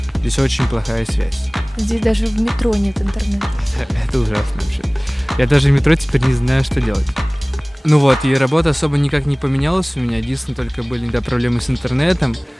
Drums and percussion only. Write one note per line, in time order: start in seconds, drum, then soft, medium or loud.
0.03 closed hi-hat soft
0.15 kick loud
0.15 closed hi-hat soft
0.27 closed hi-hat soft
0.38 open hi-hat loud
0.50 closed hi-hat soft
0.61 kick loud
0.61 clap loud
0.61 open hi-hat medium
0.74 closed hi-hat soft
0.85 open hi-hat loud
0.97 closed hi-hat soft
1.09 kick loud
1.09 closed hi-hat soft
1.21 cross-stick medium
1.21 closed hi-hat soft
1.32 open hi-hat loud
1.44 closed hi-hat soft
1.55 kick loud
1.55 cross-stick soft
1.55 clap loud
1.55 closed hi-hat soft
1.68 closed hi-hat soft
1.79 open hi-hat loud
1.91 cross-stick medium
1.91 closed hi-hat soft
2.02 kick loud
2.02 closed hi-hat medium
2.14 closed hi-hat soft
2.26 open hi-hat loud
2.38 cross-stick soft
2.38 closed hi-hat medium
2.49 kick loud
2.49 clap loud
2.49 closed hi-hat medium
2.61 closed hi-hat soft
2.73 cross-stick medium
2.73 open hi-hat loud
2.85 closed hi-hat soft
2.96 kick loud
2.96 closed hi-hat medium
3.08 cross-stick medium
3.08 clap soft
3.08 closed hi-hat soft
3.20 open hi-hat loud
3.32 closed hi-hat medium
3.43 kick loud
3.43 cross-stick soft
3.43 clap loud
3.43 closed hi-hat medium
3.55 closed hi-hat soft
3.66 open hi-hat loud
3.78 cross-stick medium
3.78 closed hi-hat medium
3.90 kick loud
3.90 closed hi-hat soft
4.02 closed hi-hat soft
4.13 open hi-hat loud
4.25 cross-stick soft
4.25 closed hi-hat medium
4.36 kick loud
4.36 clap loud
4.36 open hi-hat medium
4.49 closed hi-hat soft
4.60 cross-stick medium
4.60 open hi-hat loud
4.72 closed hi-hat medium
4.84 kick loud
4.84 closed hi-hat medium
4.96 cross-stick medium
4.96 closed hi-hat soft
5.07 open hi-hat loud
5.19 closed hi-hat medium
5.30 kick loud
5.30 cross-stick soft
5.30 clap loud
5.30 closed hi-hat medium
5.42 closed hi-hat soft
5.54 open hi-hat loud
5.66 cross-stick medium
5.66 closed hi-hat soft
5.77 kick loud
5.77 closed hi-hat medium
5.89 closed hi-hat soft
6.01 open hi-hat loud
6.13 cross-stick soft
6.13 closed hi-hat medium
6.24 kick loud
6.24 clap loud
6.24 closed hi-hat medium
6.36 closed hi-hat soft
6.48 cross-stick medium
6.48 open hi-hat loud
6.60 closed hi-hat medium
6.71 kick loud
6.71 closed hi-hat medium
6.83 cross-stick medium
6.83 clap soft
6.83 closed hi-hat soft
6.95 kick medium
6.95 open hi-hat loud
7.07 closed hi-hat medium
7.18 kick loud
7.18 cross-stick soft
7.18 clap loud
7.18 closed hi-hat medium
7.30 closed hi-hat soft
7.41 open hi-hat loud
7.53 cross-stick medium
7.53 closed hi-hat medium
7.65 closed hi-hat medium
7.77 closed hi-hat soft
7.88 open hi-hat loud
8.00 cross-stick soft
8.00 closed hi-hat medium
8.12 clap loud
8.12 open hi-hat medium
8.24 closed hi-hat soft
8.35 cross-stick medium
8.35 open hi-hat loud
8.47 closed hi-hat medium
8.59 closed hi-hat medium
8.59 crash medium
8.59 tambourine medium
8.71 closed hi-hat soft
8.71 tambourine soft
8.82 closed hi-hat medium
8.94 closed hi-hat medium
8.94 tambourine medium
9.06 closed hi-hat soft
9.06 tambourine medium
9.17 closed hi-hat soft
9.17 tambourine soft
9.29 closed hi-hat medium
9.41 closed hi-hat soft
9.41 tambourine medium
9.52 closed hi-hat soft
9.52 tambourine medium
9.64 closed hi-hat soft
9.64 tambourine soft
9.76 closed hi-hat medium
9.88 closed hi-hat medium
9.88 tambourine medium
9.99 closed hi-hat soft
9.99 tambourine medium
10.11 closed hi-hat soft
10.11 tambourine soft
10.23 closed hi-hat medium
10.35 closed hi-hat medium
10.35 tambourine medium
10.46 closed hi-hat medium
10.46 tambourine medium
10.58 closed hi-hat soft
10.58 tambourine soft
10.70 closed hi-hat medium
10.82 closed hi-hat soft
10.82 tambourine medium
10.93 closed hi-hat soft
10.93 tambourine soft
11.05 closed hi-hat soft
11.05 tambourine soft
11.16 closed hi-hat loud
11.28 closed hi-hat medium
11.28 tambourine medium
11.40 closed hi-hat soft
11.40 tambourine medium
11.52 closed hi-hat soft
11.52 tambourine soft
11.63 closed hi-hat medium
11.75 closed hi-hat medium
11.75 tambourine medium
11.87 closed hi-hat soft
11.87 tambourine soft
11.99 closed hi-hat soft
11.99 tambourine soft
12.10 closed hi-hat medium
12.22 closed hi-hat medium
12.22 tambourine medium
12.34 closed hi-hat soft
12.34 tambourine medium